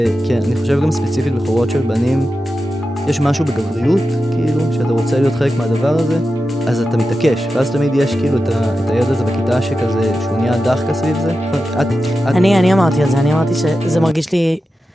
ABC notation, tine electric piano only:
X:1
M:4/4
L:1/8
Q:"Swing 16ths" 1/4=119
K:Gm
V:1 name="Tine electric piano"
[G,,B,DFA]8- | [G,,B,DFA]6- [G,,B,DFA] [B,,CDFA]- | [B,,CDFA]8- | [B,,CDFA]6- [B,,CDFA] z |
[G,,B,DFA]8- | [G,,B,DFA]6- [G,,B,DFA] [B,,CDFA]- | [B,,CDFA]8 |]